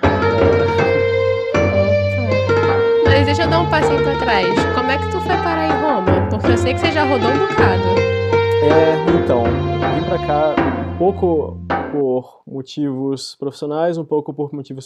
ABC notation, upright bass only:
X:1
M:4/4
L:1/8
Q:1/4=80
K:none
V:1 name="Upright bass" clef=bass
G,, G,,3 G,,4 | G,, D,,3 F,,4 | G,, G,,3 G,,4 | G,, D,,3 F,,4 |]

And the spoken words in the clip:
É... Opa! Mas deixa eu dar um passinho para trás. Como é que tu foi parar em Roma? Porque eu sei que você já rodou um bocado. É, então, eu vim para cá um pouco por motivos profissionais, um pouco por motivos